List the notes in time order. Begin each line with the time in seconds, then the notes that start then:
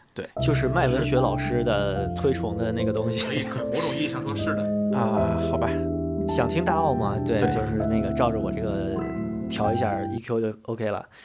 0.37 C2 E5
0.65 A4
0.90 D4
1.17 A4 G5
1.45 G3
1.70 F3
1.96 F2 F5
2.25 E3
2.51 A4 B4
2.78 A2 C5
3.06 A4
3.33 C4
3.58 A4 D5
3.85 E3
4.14 D3
4.38 G#2 D#5
4.66 G#3
4.90 G4 C5
5.17 E2 E5
5.43 G4
5.68 D4
5.91 G4
6.18 G3
6.29 A5
6.44 F3
6.67 G3 G5
6.93 B2
7.17 D4
7.42 D2 F#5
7.68 E4
7.80 E5
7.93 C4
8.19 E4
8.43 F#3
8.68 E3
8.93 F#3 F#5 C6
8.99 E6 B6
9.16 A2
9.40 C4
9.64 G2 G5
9.91 E4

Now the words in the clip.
对，就是麦文学老师的推崇的那个东西。可以，某种意义上说是的 啊。好吧，想听大奥吗？对，就是那个照着我这个。调一下 EQ 就 OK 了，